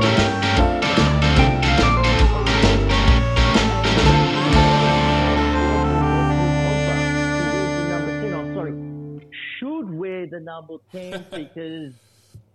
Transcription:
Already playing: upright bass A2
0.02 overdriven electric guitar A3 C#4 G4 A#4, upright piano A#3 C#4 E4 G4 A4, snare, ride
0.07 clean electric guitar E5
0.17 upright bass G2, harmonica G5, snare, ride
0.43 overdriven electric guitar A3 C#4 G4 A#4, snare, ride
0.57 upright piano A3 C4 D4 F4 A4, harmonica F5, kick, ride
0.82 overdriven electric guitar D3 C4 F4 A4, harmonica D5, snare, ride
0.97 upright bass D2, harmonica D5, snare, ride
1.22 overdriven electric guitar D3 C4 F4 A4, snare, ride
1.36 upright bass C2, upright piano A3 C4 D4 F4 A4, clean electric guitar G5, kick, snare, ride
1.63 overdriven electric guitar D3 C4 F4 A4, snare, ride
1.68 clean electric guitar F5
1.78 upright bass A#1, snare, ride
1.83 clean electric guitar D5
1.97 clean electric guitar C5
2.04 overdriven electric guitar D3 C4 F4 A4, snare, ride
2.12 clean electric guitar A4
2.19 upright bass A1, kick, snare, ride
2.25 clean electric guitar G#4
2.39 clean electric guitar G4
2.46 overdriven electric guitar A3 C#4 G4 A#4, snare, ride
2.54 clean electric guitar A4
2.62 upright bass G1, upright piano A#3 C#4 E4 G4 A4, snare, ride
2.90 overdriven electric guitar A3 C#4 G4 A#4, harmonica C#5, snare, ride
3.08 upright bass A#1, kick, ride
3.37 overdriven electric guitar A3 C#4 G4 A#4, kick, snare, ride
3.54 upright bass A1, harmonica A4, snare, ride
3.84 overdriven electric guitar A3 C#4 G4 A#4, snare
3.97 upright piano D2 D3, snare
4.01 upright bass D2, overdriven electric guitar D3 C4 F4 A4, kick, snare
4.06 upright piano F4 C5, clean electric guitar A4
4.36 harmonica D5
4.46 upright piano D2 D3
4.51 upright bass D2, overdriven electric guitar D3 C4 F4, upright piano E5, kick, crash
4.55 upright piano F4 C5, overdriven electric guitar A4, clean electric guitar A4
4.60 upright piano G5
4.67 upright piano C6
4.76 upright piano E6
4.87 upright piano G6
4.97 upright piano C7
5.09 upright piano E7
5.36 harmonica A4
5.55 harmonica C5
5.84 harmonica A4
6.02 harmonica G4
6.33 harmonica D4

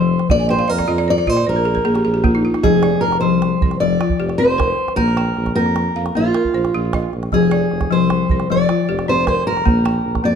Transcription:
Already playing: tuba F1, balafon F3 C5, steel-string acoustic guitar C5
0.19 calabash click
0.29 tuba A#1, balafon A#3, steel-string acoustic guitar D5, calabash thump
0.39 balafon G#5
0.49 steel-string acoustic guitar C5, balafon G5
0.59 balafon F5, calabash click
0.68 tuba F2, steel-string acoustic guitar A#4, balafon D#5, calabash click
0.78 balafon D5, calabash thump, calabash click
0.88 tuba F2, balafon F4 D#5
0.98 balafon D5, calabash click
1.08 balafon C5, steel-string acoustic guitar D5
1.18 balafon D5, calabash click
1.27 tuba A#2, balafon F4 D#5, steel-string acoustic guitar C5, calabash thump
1.36 balafon D5, calabash click
1.47 tuba A#1, steel-string acoustic guitar A#4, balafon C5
1.56 balafon A#4
1.65 balafon G#4
1.75 balafon A#4, calabash thump
1.85 tuba A#1, balafon A#3 G#4
1.95 balafon G4, calabash click
2.05 tuba A#1, balafon G#4
2.14 balafon G4, calabash click
2.24 balafon A#3 F4, calabash thump
2.35 balafon D#4
2.45 balafon F4
2.54 balafon D#4, calabash click
2.63 tuba F1, balafon F3, steel-string acoustic guitar G#4, calabash thump
2.73 calabash click
2.83 balafon D5, calabash click
3.01 tuba F1, steel-string acoustic guitar A#4, calabash click
3.12 calabash click
3.21 tuba C2, balafon F3, steel-string acoustic guitar C5
3.32 calabash click
3.42 calabash click
3.61 tuba C2, balafon C5, calabash thump
3.71 calabash click
3.80 tuba F1, balafon F3, steel-string acoustic guitar D5
4.01 balafon F4, calabash click
4.10 calabash thump
4.20 tuba F1, balafon G4, calabash click
4.29 calabash click
4.38 tuba F1, balafon C4, steel-string acoustic guitar C5
4.58 balafon A#4, calabash thump, calabash click
4.79 calabash click
4.88 calabash click
4.96 tuba A#1, balafon A#3, steel-string acoustic guitar A#4, calabash thump
5.08 calabash click
5.17 balafon G5, calabash click
5.37 tuba A#1, calabash click
5.46 calabash thump, calabash click
5.55 tuba F2, balafon A#3, steel-string acoustic guitar A#4
5.66 calabash click
5.76 calabash click
5.95 tuba F2, balafon F5
6.06 calabash click
6.15 tuba A#1, balafon A#3, steel-string acoustic guitar F4
6.34 balafon A#4, calabash click
6.45 calabash thump
6.54 tuba A#1, balafon C5, calabash click
6.65 calabash click
6.74 tuba A#1, balafon F4
6.93 balafon D#5, calabash thump, calabash click
7.13 tuba A#1, calabash click
7.23 calabash click
7.32 tuba F1, balafon F3, steel-string acoustic guitar G#4, calabash thump
7.42 calabash click
7.51 balafon D5, calabash click
7.71 tuba F1, calabash click
7.81 calabash thump, calabash click
7.91 tuba C2, balafon F3, steel-string acoustic guitar C5
8.00 calabash click
8.10 calabash click
8.29 tuba C2, balafon C5, calabash thump
8.40 calabash click
8.49 tuba F1, balafon F3, steel-string acoustic guitar D5
8.69 balafon F4, calabash click
8.88 tuba F1, balafon G4, calabash click
8.99 calabash click
9.08 tuba F1, balafon C4, steel-string acoustic guitar C5
9.27 balafon A#4, steel-string acoustic guitar C5, calabash thump, calabash click
9.47 tuba F1, steel-string acoustic guitar A#4, calabash click
9.57 calabash click
9.65 tuba A#1, balafon A#3, calabash thump
9.85 balafon G5, calabash click
10.05 tuba A#1
10.15 calabash thump, calabash click
10.24 tuba F2, balafon A#3, steel-string acoustic guitar D5

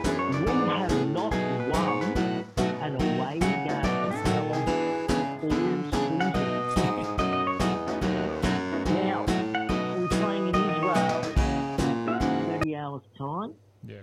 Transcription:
Already playing: pedal steel guitar B4
0.04 baritone saxophone F#2, steel-string acoustic guitar E3 B3 D4 G#4, honky-tonk piano G#3 B3 D4 E4 G#4, kick, snare, hi-hat pedal
0.19 pedal steel guitar C#5
0.32 pedal steel guitar D5, snare
0.46 baritone saxophone G#2, steel-string acoustic guitar E3 B3 D4 G#4, brush sweep, kick, snare
0.89 baritone saxophone A2, steel-string acoustic guitar E3 B3 D4 G#4, kick, snare, hi-hat pedal
1.17 snare
1.31 baritone saxophone B2, steel-string acoustic guitar B2 F#3 A3 D#4 F#4, pedal steel guitar G#4, brush sweep, kick, snare
1.60 pedal steel guitar B4
1.73 baritone saxophone G#2, steel-string acoustic guitar B2 F#3 A3 D#4 F#4, kick, snare, hi-hat pedal
1.88 pedal steel guitar C#5
2.01 pedal steel guitar B4, snare
2.15 baritone saxophone A2, steel-string acoustic guitar B2 F#3 A3 D#4 F#4, brush sweep, kick, snare
2.43 baritone saxophone A2
2.57 baritone saxophone B2, steel-string acoustic guitar B2 F#3 A3 D#4 F#4, honky-tonk piano A3 B3 C#4 D#4 F#4, kick, snare, hi-hat pedal
2.99 steel-string acoustic guitar B2 F#3 A3 D#4 F#4, baritone saxophone D#3, brush sweep, kick, snare
3.26 baritone saxophone D#3
3.41 steel-string acoustic guitar B2 F#3 A3 D#4 F#4, baritone saxophone C#3, pedal steel guitar F#5, kick, snare, hi-hat pedal
3.68 baritone saxophone C#3, honky-tonk piano A3 B3 C#4 D#4 F#4, snare
3.83 baritone saxophone B2, steel-string acoustic guitar B2 F#3 A3 D#4 F#4, pedal steel guitar D5, brush sweep, kick, snare
4.11 pedal steel guitar A4
4.25 steel-string acoustic guitar B2 F#3 A3 D#4 F#4, baritone saxophone D#3, kick, snare, hi-hat pedal
4.53 pedal steel guitar G#4, snare
4.66 steel-string acoustic guitar E3 B3 D4 G#4, baritone saxophone E3, honky-tonk piano G#3 B3 D4 E4 F#4, brush sweep, kick, snare
5.08 baritone saxophone C#3, steel-string acoustic guitar E3 B3 D4 G#4, honky-tonk piano G#3 B3 D4 E4 G#4, kick, snare, hi-hat pedal
5.50 baritone saxophone D3, steel-string acoustic guitar E3 B3 D4 G#4, brush sweep, kick, snare
5.92 baritone saxophone C#3, steel-string acoustic guitar E3 B3 D4 G#4, kick, snare, hi-hat pedal
6.20 pedal steel guitar F#5, snare
6.34 baritone saxophone B2, steel-string acoustic guitar B2 F#3 A3 D#4 F#4, pedal steel guitar D#5, brush sweep, kick, snare
6.76 baritone saxophone G#2, steel-string acoustic guitar B2 F#3 A3 D#4 F#4, kick, snare, hi-hat pedal
7.03 snare
7.18 baritone saxophone F#2, steel-string acoustic guitar B2 F#3 A3 D#4 F#4, pedal steel guitar D#5, brush sweep, kick, snare
7.33 pedal steel guitar D#5
7.47 pedal steel guitar C#5
7.59 baritone saxophone E2, steel-string acoustic guitar B2 F#3 A3 D#4 F#4, pedal steel guitar D#5, kick, snare, hi-hat pedal
7.87 honky-tonk piano A3 B3 C#4 D#4 F#4, snare
8.01 baritone saxophone D#2, steel-string acoustic guitar B2 F#3 A3 D#4 F#4, brush sweep, kick, snare
8.42 baritone saxophone F#2, steel-string acoustic guitar B2 F#3 A3 D#4 F#4, kick, snare, hi-hat pedal
8.72 honky-tonk piano A3 B3 C#4 D#4 F#4
8.85 baritone saxophone G#2, steel-string acoustic guitar B2 F#3 A3 D#4 F#4, brush sweep, kick, snare
9.27 baritone saxophone A2, steel-string acoustic guitar B2 F#3 A3 D#4 F#4, kick, snare, hi-hat pedal
9.55 pedal steel guitar F#5
9.69 steel-string acoustic guitar B2 F#3 A3 D#4 F#4, baritone saxophone B2, honky-tonk piano A3 B3 C#4 D#4 F#4, pedal steel guitar D#5, brush sweep, kick, snare
9.97 baritone saxophone B2
10.10 steel-string acoustic guitar B2 F#3 A3 D#4 F#4, baritone saxophone E3, kick, snare, hi-hat pedal
10.53 steel-string acoustic guitar B2 F#3 A3 D#4 F#4, baritone saxophone D#3, pedal steel guitar D#5, brush sweep, kick, snare
10.69 pedal steel guitar D#5
10.83 pedal steel guitar C#5
10.94 steel-string acoustic guitar B2 F#3 A3 D#4 F#4, baritone saxophone B2, honky-tonk piano A3 B3 C#4 D#4 F#4, pedal steel guitar D#5, snare, hi-hat pedal
11.09 snare
11.23 snare
11.36 baritone saxophone C#3, steel-string acoustic guitar C#3 E3 A#3 C#4 F#4, brush sweep, kick, snare, crash
11.78 baritone saxophone A#2, steel-string acoustic guitar C#3 E3 A#3 C#4 F#4, kick, snare, hi-hat pedal
12.06 honky-tonk piano G#3 A#3 C#4 E4 F#4, pedal steel guitar F#5
12.20 baritone saxophone G#2, steel-string acoustic guitar C#3 E3 A#3 C#4 F#4, brush sweep, kick, snare

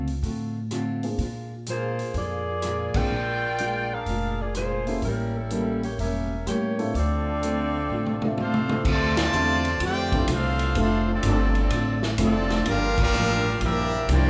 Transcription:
Already playing: upright bass C#2, steel-string acoustic guitar A3 C4 F4
0.07 open hi-hat
0.23 upright bass A2, steel-string acoustic guitar D3 A3 C4 F4, kick, open hi-hat
0.71 steel-string acoustic guitar D3 A3 C4 F4, cross-stick, closed hi-hat
1.03 grand piano A#3 C4 D4 F4 G#4, open hi-hat
1.18 upright bass A#2, steel-string acoustic guitar A#2 G#3 D4 F4, kick, open hi-hat
1.66 steel-string acoustic guitar A#2 G#3 D4 F4, closed hi-hat
1.71 saxophone section A#3 F4 G#4 C5
1.99 open hi-hat
2.14 upright bass F2, steel-string acoustic guitar A#2 G#3 D4 F4, saxophone section A#3 F4 D5, kick, open hi-hat
2.18 saxophone section G#4
2.62 steel-string acoustic guitar A#2 G#3 D4 F4, cross-stick, closed hi-hat
2.94 grand piano A#3 C4 D4 F4 G#4, saxophone section F4 A#4 D5 G5, muted upright bass stroke, kick, crash
3.10 upright bass A#1, steel-string acoustic guitar A#2 G#3 D4 F4
3.58 steel-string acoustic guitar A#2 G#3 D4 F4, closed hi-hat
3.93 saxophone section D4 G#4 A#4 F5
4.06 upright bass F1, steel-string acoustic guitar A#2 G#3 D4, kick, open hi-hat
4.10 steel-string acoustic guitar F4
4.41 saxophone section A#3 F4 G#4 D5
4.55 steel-string acoustic guitar A#2 G#3 D4 F4, saxophone section A#3 F4 G#4 C5, cross-stick, closed hi-hat
4.87 grand piano A#3 C#4 E4 G4 A4, open hi-hat
5.02 upright bass A1, steel-string acoustic guitar A2 G3, saxophone section G3 C#4 E4 A#4, kick, open hi-hat
5.06 steel-string acoustic guitar A#3 C#4
5.37 saxophone section G3 C#4 E4 A4
5.50 steel-string acoustic guitar A2 G3 A#3 C#4, grand piano A#3 C#4 E4 G4 A4, closed hi-hat
5.83 saxophone section A#3 E4 G4 C#5, open hi-hat
5.98 upright bass E1, steel-string acoustic guitar A2 G3 A#3 C#4, saxophone section C#4 G4 A#4 E5, kick, open hi-hat
6.46 upright bass A2, steel-string acoustic guitar A2 G3 A#3 C#4, saxophone section A#3 E4 G4 C#5, cross-stick, closed hi-hat
6.78 grand piano C4 D4 E4 F4 A4, open hi-hat
6.94 upright bass D2, steel-string acoustic guitar D3 A3 C4 F4, trombone section F3 A3 D4, saxophone section C4 F4 A4 D5, kick, open hi-hat
7.43 steel-string acoustic guitar D3 A3 C4 F4, closed hi-hat
7.90 upright bass A1, steel-string acoustic guitar D3 A3 C4 F4
8.06 mid tom
8.22 grand piano C4 D4 F4 A4 E5, mid tom
8.38 steel-string acoustic guitar D3 A3 C4 F4, trombone section A3 C4 F4, trumpet section D4 A4 C5 F5, mid tom
8.54 mid tom
8.69 grand piano C4 D4 E4 F4 A4, mid tom
8.85 upright bass D2, trombone section C3 F3 A3, steel-string acoustic guitar D3 A3 C4 F4, kick, crash
8.90 trumpet section F4 C5 D5 A5
9.17 trombone section C3 A3 F4, snare, ride
9.23 trumpet section F4 C5 D5 A5
9.33 upright bass E2, steel-string acoustic guitar D3 A3 C4 F4, grand piano C4 D4 E4 F4 A4, hi-hat pedal
9.65 ride
9.80 upright bass F2, steel-string acoustic guitar D3 A3 C4 F4, trombone section A3 C4 G4, kick, ride
9.85 trumpet section F4 C5 D5 G5
10.12 grand piano C4 D4 E4 F4 A4, kick, ride
10.28 upright bass C2, steel-string acoustic guitar D3 A3 C4 F4, trombone section A3 C4 F4, kick, hi-hat pedal, ride
10.33 trumpet section D4 A4 C5 F5
10.59 ride
10.75 upright bass F1, steel-string acoustic guitar D3 A3 C4, trombone section A3 C4 F4, grand piano C4 D4 F4 A4 E5, kick, ride
10.79 trumpet section D4 A4 C5 F5, steel-string acoustic guitar F4
11.10 trombone section F3 A3 D4, trumpet section C4 F4 A4 D5
11.23 upright bass G1, steel-string acoustic guitar D3 A3 C4, kick, hi-hat pedal, ride
11.27 steel-string acoustic guitar F4
11.55 trombone section F3 A3 D4, ride
11.60 trumpet section C4 F4 A4 D5
11.70 upright bass A1, steel-string acoustic guitar D3 A3 C4 F4, kick, ride
12.03 snare
12.18 upright bass F1, steel-string acoustic guitar D3 A3 C4 F4, trombone section F3 A3 D4, grand piano C4 D4 E4 F4 A4, kick, hi-hat pedal, ride
12.23 trumpet section C4 F4 A4 D5
12.50 snare, ride
12.66 upright bass G1, steel-string acoustic guitar G2 F3, grand piano A#3 D4 F4 G4 A#4, trombone section A#3 D4 F4, trumpet section A#4, kick, ride
12.70 steel-string acoustic guitar A#3 D4, trumpet section D4 G4 F5
12.98 trombone section A#3 D4 F4, trumpet section F5, kick, crash
13.02 trumpet section D4 G4 A#4
13.13 upright bass A1, steel-string acoustic guitar G2 F3 A#3 D4, hi-hat pedal
13.61 upright bass A#1, steel-string acoustic guitar G2 F3 A#3 D4, trombone section F3 A#3 E4, trumpet section D4 G4 A#4 E5, kick, ride
14.08 upright bass C2, steel-string acoustic guitar G2 F3 A#3 D4, trombone section F3 A#3 D4, trumpet section A#3 F4 G4 D5, kick, hi-hat pedal, ride

